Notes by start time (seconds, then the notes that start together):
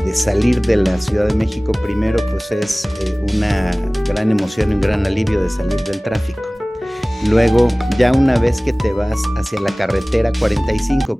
Already playing: B1 A4
0.20 closed hi-hat
0.31 F#4
0.41 G4, closed hi-hat
0.53 closed hi-hat
0.64 closed hi-hat
0.75 F#4
0.86 snare, closed hi-hat
1.08 B1 G4, kick, closed hi-hat
1.30 B1 A4, kick, closed hi-hat
1.41 B1, kick
1.52 closed hi-hat
1.74 B1 B4, kick, closed hi-hat
2.07 C#5
2.18 D5, closed hi-hat
2.40 closed hi-hat
2.51 C#5
2.62 snare, closed hi-hat
2.84 B1 D5, kick, snare, closed hi-hat
2.90 closed hi-hat
2.95 closed hi-hat
3.01 closed hi-hat
3.06 closed hi-hat
3.28 open hi-hat
3.50 F#1 A4, kick, closed hi-hat
3.72 closed hi-hat
3.84 F#4
3.94 G4, closed hi-hat
4.06 closed hi-hat
4.17 closed hi-hat
4.28 F#4
4.39 snare, closed hi-hat
4.61 F#1 G4, kick, closed hi-hat
4.83 F#1 A4, kick, closed hi-hat
4.94 F#2, kick
5.05 closed hi-hat
5.27 F#1 B4, kick, closed hi-hat
5.49 G1
5.60 C#5
5.66 F#1
5.71 D5, closed hi-hat
5.78 closed hi-hat
5.86 closed hi-hat
5.93 closed hi-hat
6.04 C#5
6.15 kick, snare
6.37 B4
6.60 A4
6.81 F#4
7.03 B1 A5, kick, closed hi-hat, crash
7.26 closed hi-hat
7.37 F#5
7.47 G5, closed hi-hat
7.59 closed hi-hat
7.70 closed hi-hat
7.81 F#5, cross-stick
7.92 snare, closed hi-hat
8.14 B1 G5, kick, closed hi-hat
8.36 B1 A5, kick, closed hi-hat
8.47 B1, kick
8.58 closed hi-hat
8.80 B1 B5, kick, closed hi-hat
9.13 C#6
9.24 D6, closed hi-hat
9.46 closed hi-hat
9.57 C#6, cross-stick
9.68 snare, closed hi-hat
9.90 B1 D6, kick, snare, closed hi-hat
9.96 closed hi-hat
10.01 closed hi-hat
10.07 closed hi-hat
10.12 closed hi-hat
10.34 open hi-hat
10.56 F#1 A5, kick, closed hi-hat
10.78 closed hi-hat
10.90 F#5
11.00 G5, closed hi-hat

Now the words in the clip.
de, salir de la Ciudad de México primero, pues es eh, una gran emoción y un gran alivio de salir del tráfico. Luego, ya una vez que te vas hacia la carretera 45,